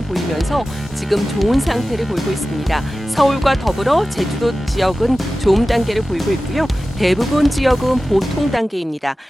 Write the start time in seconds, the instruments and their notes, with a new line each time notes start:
0.15 fingered electric bass E2, snare, open hi-hat
0.41 fingered electric bass D2, kick
0.66 fingered electric bass D2, open hi-hat
0.91 fingered electric bass D2
1.16 fingered electric bass D2, snare, open hi-hat
1.42 fingered electric bass D2, kick
1.54 kick
1.67 fingered electric bass A2, kick, open hi-hat
1.92 fingered electric bass D2
2.16 fingered electric bass D2, snare, open hi-hat
2.42 fingered electric bass D2
2.66 fingered electric bass D2, kick, open hi-hat
2.92 fingered electric bass A2
3.17 fingered electric bass D2, snare, open hi-hat
3.42 fingered electric bass D2, kick
3.55 kick
3.67 fingered electric bass D2, kick, open hi-hat
3.92 fingered electric bass D2
4.17 fingered electric bass D2, snare, open hi-hat
4.43 fingered electric bass D2
4.68 fingered electric bass F1, kick, open hi-hat
4.93 fingered electric bass F1
5.18 fingered electric bass F1, snare, open hi-hat
5.44 fingered electric bass F1, kick
5.56 kick
5.69 fingered electric bass C2, kick, open hi-hat
5.94 fingered electric bass F1
6.19 fingered electric bass F1, snare, open hi-hat
6.44 fingered electric bass F1
6.70 fingered electric bass F1, kick, open hi-hat
6.95 fingered electric bass C2
7.20 fingered electric bass F1, snare, open hi-hat
7.45 fingered electric bass F1, kick
7.58 kick
7.71 fingered electric bass F1, kick, open hi-hat
7.96 fingered electric bass F1
8.21 fingered electric bass F1, snare, open hi-hat
8.46 fingered electric bass D2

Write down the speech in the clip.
보이면서 지금 좋은 상태를 보이고 있습니다. 서울과 더불어 제주도 지역은 좋음 단계를 보이고 있고요. 대부분 지역은 보통 단계입니다.